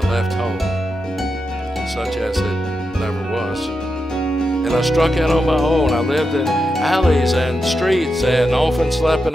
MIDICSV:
0, 0, Header, 1, 6, 480
1, 0, Start_track
1, 0, Tempo, 583090
1, 26, Time_signature, 4, 2, 24, 8
1, 7665, End_track
2, 0, Start_track
2, 0, Title_t, "Steel-string acoustic guitar"
2, 0, Program_c, 0, 25
2, 14, Note_on_c, 0, 70, 79
2, 246, Note_off_c, 0, 70, 0
2, 249, Note_on_c, 0, 73, 76
2, 492, Note_on_c, 0, 76, 90
2, 505, Note_off_c, 0, 73, 0
2, 947, Note_off_c, 0, 76, 0
2, 973, Note_on_c, 0, 78, 94
2, 1437, Note_off_c, 0, 78, 0
2, 1446, Note_on_c, 0, 78, 87
2, 1688, Note_on_c, 0, 71, 78
2, 1705, Note_off_c, 0, 78, 0
2, 1931, Note_off_c, 0, 71, 0
2, 1935, Note_on_c, 0, 70, 73
2, 3589, Note_off_c, 0, 70, 0
2, 3870, Note_on_c, 0, 71, 84
2, 4093, Note_off_c, 0, 71, 0
2, 4114, Note_on_c, 0, 73, 78
2, 4359, Note_off_c, 0, 73, 0
2, 4362, Note_on_c, 0, 71, 83
2, 4596, Note_on_c, 0, 75, 88
2, 4602, Note_off_c, 0, 71, 0
2, 4816, Note_off_c, 0, 75, 0
2, 4845, Note_on_c, 0, 78, 90
2, 5072, Note_off_c, 0, 78, 0
2, 5082, Note_on_c, 0, 78, 88
2, 5320, Note_off_c, 0, 78, 0
2, 5323, Note_on_c, 0, 80, 95
2, 5556, Note_off_c, 0, 80, 0
2, 5559, Note_on_c, 0, 78, 95
2, 6038, Note_off_c, 0, 78, 0
2, 6042, Note_on_c, 0, 76, 90
2, 6269, Note_off_c, 0, 76, 0
2, 6279, Note_on_c, 0, 76, 96
2, 6498, Note_off_c, 0, 76, 0
2, 6521, Note_on_c, 0, 73, 83
2, 6762, Note_off_c, 0, 73, 0
2, 6766, Note_on_c, 0, 71, 81
2, 7445, Note_off_c, 0, 71, 0
2, 7665, End_track
3, 0, Start_track
3, 0, Title_t, "Pedal steel guitar"
3, 0, Program_c, 1, 26
3, 29, Note_on_c, 1, 66, 83
3, 1305, Note_off_c, 1, 66, 0
3, 1305, Note_on_c, 1, 64, 83
3, 1933, Note_off_c, 1, 64, 0
3, 1943, Note_on_c, 1, 66, 82
3, 2423, Note_off_c, 1, 66, 0
3, 2426, Note_on_c, 1, 68, 74
3, 2666, Note_off_c, 1, 68, 0
3, 2669, Note_on_c, 1, 66, 80
3, 2916, Note_off_c, 1, 66, 0
3, 2922, Note_on_c, 1, 63, 81
3, 3394, Note_on_c, 1, 61, 60
3, 3410, Note_off_c, 1, 63, 0
3, 3839, Note_off_c, 1, 61, 0
3, 3870, Note_on_c, 1, 66, 84
3, 5146, Note_off_c, 1, 66, 0
3, 5146, Note_on_c, 1, 64, 84
3, 5790, Note_on_c, 1, 68, 96
3, 5847, Note_off_c, 1, 64, 0
3, 7665, Note_off_c, 1, 68, 0
3, 7665, End_track
4, 0, Start_track
4, 0, Title_t, "Steel-string acoustic guitar"
4, 0, Program_c, 2, 25
4, 11, Note_on_c, 2, 54, 70
4, 17, Note_on_c, 2, 61, 73
4, 20, Note_on_c, 2, 66, 77
4, 27, Note_on_c, 2, 70, 67
4, 242, Note_off_c, 2, 54, 0
4, 249, Note_off_c, 2, 61, 0
4, 252, Note_on_c, 2, 54, 54
4, 253, Note_off_c, 2, 66, 0
4, 259, Note_on_c, 2, 61, 50
4, 262, Note_off_c, 2, 70, 0
4, 263, Note_on_c, 2, 66, 59
4, 272, Note_on_c, 2, 70, 56
4, 360, Note_off_c, 2, 70, 0
4, 370, Note_off_c, 2, 66, 0
4, 370, Note_on_c, 2, 70, 47
4, 379, Note_off_c, 2, 54, 0
4, 380, Note_on_c, 2, 66, 43
4, 383, Note_off_c, 2, 61, 0
4, 394, Note_on_c, 2, 61, 42
4, 493, Note_off_c, 2, 61, 0
4, 497, Note_on_c, 2, 54, 69
4, 498, Note_off_c, 2, 70, 0
4, 501, Note_off_c, 2, 66, 0
4, 503, Note_on_c, 2, 61, 70
4, 511, Note_on_c, 2, 66, 73
4, 512, Note_on_c, 2, 70, 77
4, 847, Note_off_c, 2, 70, 0
4, 857, Note_on_c, 2, 70, 45
4, 860, Note_off_c, 2, 66, 0
4, 862, Note_off_c, 2, 54, 0
4, 865, Note_off_c, 2, 61, 0
4, 869, Note_on_c, 2, 66, 43
4, 881, Note_on_c, 2, 61, 41
4, 1084, Note_off_c, 2, 70, 0
4, 1094, Note_on_c, 2, 70, 49
4, 1097, Note_off_c, 2, 66, 0
4, 1107, Note_off_c, 2, 61, 0
4, 1107, Note_on_c, 2, 66, 46
4, 1117, Note_on_c, 2, 61, 44
4, 1214, Note_off_c, 2, 61, 0
4, 1215, Note_on_c, 2, 54, 54
4, 1221, Note_off_c, 2, 66, 0
4, 1221, Note_off_c, 2, 70, 0
4, 1224, Note_on_c, 2, 61, 50
4, 1231, Note_on_c, 2, 66, 60
4, 1235, Note_on_c, 2, 70, 63
4, 1325, Note_off_c, 2, 70, 0
4, 1335, Note_on_c, 2, 70, 45
4, 1338, Note_off_c, 2, 66, 0
4, 1341, Note_off_c, 2, 54, 0
4, 1346, Note_off_c, 2, 61, 0
4, 1348, Note_on_c, 2, 66, 43
4, 1355, Note_on_c, 2, 61, 36
4, 1451, Note_off_c, 2, 61, 0
4, 1454, Note_off_c, 2, 66, 0
4, 1454, Note_on_c, 2, 54, 64
4, 1461, Note_off_c, 2, 70, 0
4, 1461, Note_on_c, 2, 61, 67
4, 1464, Note_on_c, 2, 66, 63
4, 1472, Note_on_c, 2, 70, 68
4, 1686, Note_off_c, 2, 54, 0
4, 1691, Note_off_c, 2, 61, 0
4, 1696, Note_on_c, 2, 54, 49
4, 1700, Note_off_c, 2, 66, 0
4, 1701, Note_on_c, 2, 61, 55
4, 1706, Note_off_c, 2, 70, 0
4, 1710, Note_on_c, 2, 66, 60
4, 1716, Note_on_c, 2, 70, 65
4, 1804, Note_off_c, 2, 70, 0
4, 1814, Note_on_c, 2, 70, 41
4, 1816, Note_off_c, 2, 66, 0
4, 1822, Note_off_c, 2, 54, 0
4, 1824, Note_off_c, 2, 61, 0
4, 1826, Note_on_c, 2, 66, 37
4, 1836, Note_on_c, 2, 61, 33
4, 1932, Note_off_c, 2, 61, 0
4, 1934, Note_on_c, 2, 54, 74
4, 1937, Note_off_c, 2, 66, 0
4, 1941, Note_off_c, 2, 70, 0
4, 1942, Note_on_c, 2, 61, 76
4, 1947, Note_on_c, 2, 66, 76
4, 1950, Note_on_c, 2, 70, 76
4, 2162, Note_off_c, 2, 54, 0
4, 2171, Note_off_c, 2, 61, 0
4, 2172, Note_on_c, 2, 54, 57
4, 2178, Note_off_c, 2, 66, 0
4, 2181, Note_on_c, 2, 61, 58
4, 2188, Note_on_c, 2, 66, 65
4, 2189, Note_off_c, 2, 70, 0
4, 2198, Note_on_c, 2, 70, 63
4, 2289, Note_off_c, 2, 70, 0
4, 2299, Note_off_c, 2, 66, 0
4, 2299, Note_on_c, 2, 70, 50
4, 2300, Note_off_c, 2, 54, 0
4, 2305, Note_off_c, 2, 61, 0
4, 2309, Note_on_c, 2, 66, 47
4, 2320, Note_on_c, 2, 61, 39
4, 2414, Note_off_c, 2, 61, 0
4, 2416, Note_on_c, 2, 54, 73
4, 2419, Note_off_c, 2, 66, 0
4, 2424, Note_off_c, 2, 70, 0
4, 2424, Note_on_c, 2, 61, 72
4, 2429, Note_on_c, 2, 66, 75
4, 2433, Note_on_c, 2, 70, 80
4, 2763, Note_off_c, 2, 70, 0
4, 2773, Note_on_c, 2, 70, 54
4, 2778, Note_off_c, 2, 66, 0
4, 2782, Note_off_c, 2, 54, 0
4, 2786, Note_off_c, 2, 61, 0
4, 2788, Note_on_c, 2, 66, 51
4, 2796, Note_on_c, 2, 61, 47
4, 3002, Note_off_c, 2, 70, 0
4, 3012, Note_on_c, 2, 70, 55
4, 3016, Note_off_c, 2, 66, 0
4, 3024, Note_off_c, 2, 61, 0
4, 3026, Note_on_c, 2, 66, 52
4, 3034, Note_on_c, 2, 61, 46
4, 3128, Note_off_c, 2, 61, 0
4, 3131, Note_on_c, 2, 54, 65
4, 3137, Note_off_c, 2, 66, 0
4, 3138, Note_on_c, 2, 61, 59
4, 3140, Note_off_c, 2, 70, 0
4, 3147, Note_on_c, 2, 66, 66
4, 3153, Note_on_c, 2, 70, 66
4, 3248, Note_off_c, 2, 70, 0
4, 3258, Note_on_c, 2, 70, 58
4, 3260, Note_off_c, 2, 54, 0
4, 3262, Note_off_c, 2, 66, 0
4, 3263, Note_off_c, 2, 61, 0
4, 3272, Note_on_c, 2, 66, 46
4, 3280, Note_on_c, 2, 61, 42
4, 3369, Note_off_c, 2, 61, 0
4, 3370, Note_off_c, 2, 66, 0
4, 3371, Note_on_c, 2, 54, 73
4, 3377, Note_off_c, 2, 70, 0
4, 3379, Note_on_c, 2, 61, 72
4, 3380, Note_on_c, 2, 66, 76
4, 3387, Note_on_c, 2, 70, 83
4, 3597, Note_off_c, 2, 54, 0
4, 3606, Note_on_c, 2, 54, 61
4, 3609, Note_off_c, 2, 61, 0
4, 3617, Note_off_c, 2, 66, 0
4, 3619, Note_off_c, 2, 70, 0
4, 3619, Note_on_c, 2, 61, 62
4, 3627, Note_on_c, 2, 66, 71
4, 3629, Note_on_c, 2, 70, 63
4, 3723, Note_off_c, 2, 70, 0
4, 3733, Note_on_c, 2, 70, 51
4, 3736, Note_off_c, 2, 66, 0
4, 3738, Note_off_c, 2, 54, 0
4, 3744, Note_off_c, 2, 61, 0
4, 3745, Note_on_c, 2, 66, 45
4, 3755, Note_on_c, 2, 61, 37
4, 3856, Note_off_c, 2, 61, 0
4, 3857, Note_on_c, 2, 47, 65
4, 3860, Note_on_c, 2, 51, 71
4, 3861, Note_off_c, 2, 70, 0
4, 3863, Note_on_c, 2, 54, 77
4, 3864, Note_off_c, 2, 66, 0
4, 3866, Note_on_c, 2, 61, 69
4, 3867, Note_on_c, 2, 63, 83
4, 3871, Note_on_c, 2, 71, 83
4, 4085, Note_off_c, 2, 54, 0
4, 4093, Note_off_c, 2, 61, 0
4, 4095, Note_on_c, 2, 54, 50
4, 4099, Note_off_c, 2, 63, 0
4, 4103, Note_off_c, 2, 47, 0
4, 4103, Note_on_c, 2, 61, 58
4, 4105, Note_off_c, 2, 51, 0
4, 4108, Note_off_c, 2, 71, 0
4, 4108, Note_on_c, 2, 63, 63
4, 4118, Note_on_c, 2, 71, 56
4, 4207, Note_off_c, 2, 71, 0
4, 4216, Note_off_c, 2, 63, 0
4, 4217, Note_on_c, 2, 71, 51
4, 4222, Note_off_c, 2, 54, 0
4, 4223, Note_off_c, 2, 61, 0
4, 4226, Note_on_c, 2, 63, 48
4, 4232, Note_on_c, 2, 61, 42
4, 4240, Note_on_c, 2, 54, 43
4, 4333, Note_off_c, 2, 54, 0
4, 4334, Note_off_c, 2, 61, 0
4, 4336, Note_on_c, 2, 47, 73
4, 4338, Note_off_c, 2, 71, 0
4, 4338, Note_on_c, 2, 51, 81
4, 4339, Note_off_c, 2, 63, 0
4, 4342, Note_on_c, 2, 54, 79
4, 4344, Note_on_c, 2, 61, 82
4, 4348, Note_on_c, 2, 63, 86
4, 4348, Note_on_c, 2, 71, 79
4, 4449, Note_off_c, 2, 71, 0
4, 4459, Note_on_c, 2, 71, 49
4, 4460, Note_off_c, 2, 63, 0
4, 4463, Note_off_c, 2, 47, 0
4, 4464, Note_off_c, 2, 51, 0
4, 4466, Note_off_c, 2, 54, 0
4, 4467, Note_off_c, 2, 61, 0
4, 4470, Note_on_c, 2, 63, 49
4, 4477, Note_on_c, 2, 61, 42
4, 4483, Note_on_c, 2, 54, 42
4, 4691, Note_off_c, 2, 71, 0
4, 4698, Note_off_c, 2, 63, 0
4, 4701, Note_on_c, 2, 71, 54
4, 4704, Note_off_c, 2, 61, 0
4, 4708, Note_on_c, 2, 63, 51
4, 4711, Note_off_c, 2, 54, 0
4, 4714, Note_on_c, 2, 61, 43
4, 4721, Note_on_c, 2, 54, 40
4, 4934, Note_off_c, 2, 71, 0
4, 4942, Note_off_c, 2, 63, 0
4, 4944, Note_on_c, 2, 71, 52
4, 4949, Note_off_c, 2, 61, 0
4, 4952, Note_off_c, 2, 54, 0
4, 4952, Note_on_c, 2, 63, 46
4, 4959, Note_on_c, 2, 61, 43
4, 4962, Note_on_c, 2, 54, 45
4, 5054, Note_off_c, 2, 54, 0
4, 5063, Note_off_c, 2, 61, 0
4, 5064, Note_on_c, 2, 54, 53
4, 5066, Note_off_c, 2, 71, 0
4, 5070, Note_off_c, 2, 63, 0
4, 5073, Note_on_c, 2, 61, 60
4, 5080, Note_on_c, 2, 63, 63
4, 5085, Note_on_c, 2, 71, 59
4, 5171, Note_off_c, 2, 71, 0
4, 5181, Note_on_c, 2, 71, 52
4, 5182, Note_off_c, 2, 63, 0
4, 5186, Note_off_c, 2, 54, 0
4, 5186, Note_off_c, 2, 61, 0
4, 5192, Note_on_c, 2, 63, 43
4, 5195, Note_on_c, 2, 61, 44
4, 5205, Note_on_c, 2, 54, 37
4, 5305, Note_off_c, 2, 54, 0
4, 5305, Note_off_c, 2, 71, 0
4, 5309, Note_off_c, 2, 61, 0
4, 5311, Note_off_c, 2, 63, 0
4, 5311, Note_on_c, 2, 47, 63
4, 5313, Note_on_c, 2, 51, 73
4, 5315, Note_on_c, 2, 54, 78
4, 5318, Note_on_c, 2, 61, 71
4, 5321, Note_on_c, 2, 63, 79
4, 5323, Note_on_c, 2, 71, 68
4, 5538, Note_off_c, 2, 54, 0
4, 5546, Note_off_c, 2, 61, 0
4, 5547, Note_on_c, 2, 54, 54
4, 5550, Note_off_c, 2, 47, 0
4, 5551, Note_off_c, 2, 51, 0
4, 5553, Note_off_c, 2, 63, 0
4, 5555, Note_on_c, 2, 61, 54
4, 5556, Note_off_c, 2, 71, 0
4, 5563, Note_on_c, 2, 63, 66
4, 5572, Note_on_c, 2, 71, 61
4, 5783, Note_off_c, 2, 54, 0
4, 5785, Note_on_c, 2, 52, 77
4, 5792, Note_off_c, 2, 61, 0
4, 5793, Note_on_c, 2, 54, 69
4, 5796, Note_off_c, 2, 63, 0
4, 5796, Note_on_c, 2, 59, 77
4, 5798, Note_off_c, 2, 71, 0
4, 5800, Note_on_c, 2, 66, 78
4, 5801, Note_on_c, 2, 68, 83
4, 6013, Note_off_c, 2, 54, 0
4, 6021, Note_off_c, 2, 59, 0
4, 6023, Note_on_c, 2, 54, 62
4, 6027, Note_off_c, 2, 52, 0
4, 6029, Note_off_c, 2, 66, 0
4, 6031, Note_on_c, 2, 59, 59
4, 6035, Note_off_c, 2, 68, 0
4, 6039, Note_on_c, 2, 66, 60
4, 6047, Note_on_c, 2, 68, 61
4, 6130, Note_off_c, 2, 68, 0
4, 6140, Note_on_c, 2, 68, 52
4, 6144, Note_off_c, 2, 66, 0
4, 6146, Note_off_c, 2, 54, 0
4, 6150, Note_off_c, 2, 59, 0
4, 6154, Note_on_c, 2, 66, 49
4, 6165, Note_on_c, 2, 59, 45
4, 6265, Note_off_c, 2, 68, 0
4, 6266, Note_off_c, 2, 59, 0
4, 6267, Note_on_c, 2, 52, 68
4, 6269, Note_on_c, 2, 54, 72
4, 6271, Note_off_c, 2, 66, 0
4, 6276, Note_on_c, 2, 59, 81
4, 6280, Note_on_c, 2, 66, 83
4, 6282, Note_on_c, 2, 68, 85
4, 6371, Note_off_c, 2, 68, 0
4, 6381, Note_on_c, 2, 68, 52
4, 6387, Note_off_c, 2, 66, 0
4, 6388, Note_off_c, 2, 52, 0
4, 6389, Note_off_c, 2, 54, 0
4, 6392, Note_off_c, 2, 59, 0
4, 6397, Note_on_c, 2, 66, 47
4, 6405, Note_on_c, 2, 59, 44
4, 6614, Note_off_c, 2, 68, 0
4, 6624, Note_on_c, 2, 68, 60
4, 6627, Note_off_c, 2, 66, 0
4, 6637, Note_off_c, 2, 59, 0
4, 6637, Note_on_c, 2, 66, 48
4, 6648, Note_on_c, 2, 59, 44
4, 6855, Note_off_c, 2, 68, 0
4, 6864, Note_on_c, 2, 68, 52
4, 6869, Note_off_c, 2, 66, 0
4, 6878, Note_off_c, 2, 59, 0
4, 6879, Note_on_c, 2, 66, 45
4, 6888, Note_on_c, 2, 59, 45
4, 6984, Note_off_c, 2, 59, 0
4, 6984, Note_on_c, 2, 54, 60
4, 6987, Note_off_c, 2, 68, 0
4, 6988, Note_off_c, 2, 66, 0
4, 6994, Note_on_c, 2, 59, 65
4, 6998, Note_on_c, 2, 66, 59
4, 7006, Note_on_c, 2, 68, 60
4, 7096, Note_off_c, 2, 68, 0
4, 7106, Note_off_c, 2, 54, 0
4, 7106, Note_on_c, 2, 68, 54
4, 7108, Note_off_c, 2, 66, 0
4, 7111, Note_off_c, 2, 59, 0
4, 7117, Note_on_c, 2, 66, 47
4, 7128, Note_on_c, 2, 59, 40
4, 7224, Note_off_c, 2, 59, 0
4, 7227, Note_off_c, 2, 68, 0
4, 7227, Note_on_c, 2, 52, 77
4, 7229, Note_off_c, 2, 66, 0
4, 7232, Note_on_c, 2, 54, 67
4, 7234, Note_on_c, 2, 59, 67
4, 7238, Note_on_c, 2, 66, 70
4, 7241, Note_on_c, 2, 68, 78
4, 7457, Note_off_c, 2, 54, 0
4, 7461, Note_off_c, 2, 59, 0
4, 7467, Note_on_c, 2, 54, 67
4, 7468, Note_off_c, 2, 52, 0
4, 7471, Note_off_c, 2, 66, 0
4, 7471, Note_on_c, 2, 59, 74
4, 7475, Note_off_c, 2, 68, 0
4, 7481, Note_on_c, 2, 66, 72
4, 7486, Note_on_c, 2, 68, 68
4, 7576, Note_off_c, 2, 68, 0
4, 7586, Note_on_c, 2, 68, 52
4, 7588, Note_off_c, 2, 54, 0
4, 7590, Note_off_c, 2, 59, 0
4, 7590, Note_off_c, 2, 66, 0
4, 7600, Note_on_c, 2, 66, 50
4, 7610, Note_on_c, 2, 59, 43
4, 7665, Note_off_c, 2, 59, 0
4, 7665, Note_off_c, 2, 66, 0
4, 7665, Note_off_c, 2, 68, 0
4, 7665, End_track
5, 0, Start_track
5, 0, Title_t, "Upright piano"
5, 0, Program_c, 3, 0
5, 0, Note_on_c, 3, 61, 46
5, 0, Note_on_c, 3, 66, 57
5, 14, Note_on_c, 3, 58, 72
5, 245, Note_off_c, 3, 58, 0
5, 257, Note_on_c, 3, 58, 54
5, 483, Note_off_c, 3, 61, 0
5, 496, Note_on_c, 3, 61, 53
5, 732, Note_off_c, 3, 58, 0
5, 744, Note_on_c, 3, 58, 54
5, 967, Note_off_c, 3, 61, 0
5, 979, Note_on_c, 3, 61, 57
5, 1211, Note_off_c, 3, 58, 0
5, 1223, Note_on_c, 3, 58, 52
5, 1464, Note_on_c, 3, 64, 58
5, 1465, Note_off_c, 3, 66, 0
5, 1577, Note_off_c, 3, 64, 0
5, 1585, Note_on_c, 3, 66, 52
5, 1691, Note_off_c, 3, 58, 0
5, 1703, Note_on_c, 3, 58, 55
5, 1926, Note_off_c, 3, 58, 0
5, 1938, Note_on_c, 3, 58, 71
5, 2171, Note_off_c, 3, 58, 0
5, 2184, Note_on_c, 3, 58, 54
5, 2411, Note_off_c, 3, 61, 0
5, 2424, Note_on_c, 3, 61, 54
5, 2651, Note_off_c, 3, 58, 0
5, 2664, Note_on_c, 3, 58, 54
5, 2890, Note_off_c, 3, 61, 0
5, 2902, Note_on_c, 3, 61, 56
5, 3131, Note_off_c, 3, 58, 0
5, 3143, Note_on_c, 3, 58, 54
5, 3376, Note_off_c, 3, 66, 0
5, 3389, Note_on_c, 3, 66, 63
5, 3615, Note_off_c, 3, 58, 0
5, 3628, Note_on_c, 3, 58, 56
5, 3866, Note_on_c, 3, 51, 74
5, 3914, Note_off_c, 3, 61, 0
5, 3916, Note_off_c, 3, 58, 0
5, 3917, Note_off_c, 3, 66, 0
5, 4102, Note_on_c, 3, 61, 58
5, 4341, Note_on_c, 3, 64, 64
5, 4457, Note_off_c, 3, 64, 0
5, 4459, Note_on_c, 3, 66, 56
5, 4563, Note_off_c, 3, 61, 0
5, 4575, Note_on_c, 3, 61, 57
5, 4822, Note_on_c, 3, 59, 57
5, 5056, Note_off_c, 3, 61, 0
5, 5068, Note_on_c, 3, 61, 59
5, 5293, Note_off_c, 3, 66, 0
5, 5305, Note_on_c, 3, 66, 64
5, 5533, Note_off_c, 3, 61, 0
5, 5545, Note_on_c, 3, 61, 56
5, 5783, Note_on_c, 3, 54, 75
5, 5788, Note_off_c, 3, 51, 0
5, 5833, Note_off_c, 3, 59, 0
5, 5835, Note_off_c, 3, 61, 0
5, 5835, Note_off_c, 3, 66, 0
5, 6023, Note_on_c, 3, 64, 59
5, 6265, Note_on_c, 3, 68, 63
5, 6491, Note_off_c, 3, 64, 0
5, 6504, Note_on_c, 3, 64, 58
5, 6750, Note_on_c, 3, 59, 59
5, 6972, Note_off_c, 3, 64, 0
5, 6985, Note_on_c, 3, 64, 58
5, 7214, Note_off_c, 3, 68, 0
5, 7226, Note_on_c, 3, 68, 66
5, 7454, Note_off_c, 3, 64, 0
5, 7466, Note_on_c, 3, 64, 62
5, 7665, Note_off_c, 3, 54, 0
5, 7665, Note_off_c, 3, 59, 0
5, 7665, Note_off_c, 3, 64, 0
5, 7665, Note_off_c, 3, 68, 0
5, 7665, End_track
6, 0, Start_track
6, 0, Title_t, "Upright bass"
6, 0, Program_c, 4, 32
6, 22, Note_on_c, 4, 42, 96
6, 480, Note_off_c, 4, 42, 0
6, 504, Note_on_c, 4, 42, 82
6, 961, Note_off_c, 4, 42, 0
6, 980, Note_on_c, 4, 37, 86
6, 1911, Note_off_c, 4, 37, 0
6, 1946, Note_on_c, 4, 42, 88
6, 2403, Note_off_c, 4, 42, 0
6, 2425, Note_on_c, 4, 42, 85
6, 2883, Note_off_c, 4, 42, 0
6, 2900, Note_on_c, 4, 37, 83
6, 3832, Note_off_c, 4, 37, 0
6, 3871, Note_on_c, 4, 35, 98
6, 4797, Note_off_c, 4, 35, 0
6, 4825, Note_on_c, 4, 42, 89
6, 5754, Note_off_c, 4, 42, 0
6, 5786, Note_on_c, 4, 40, 103
6, 6715, Note_off_c, 4, 40, 0
6, 6746, Note_on_c, 4, 35, 92
6, 7665, Note_off_c, 4, 35, 0
6, 7665, End_track
0, 0, End_of_file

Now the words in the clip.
left home, such as it never was. And I struck out on my own. I lived in alleys and streets and often slept in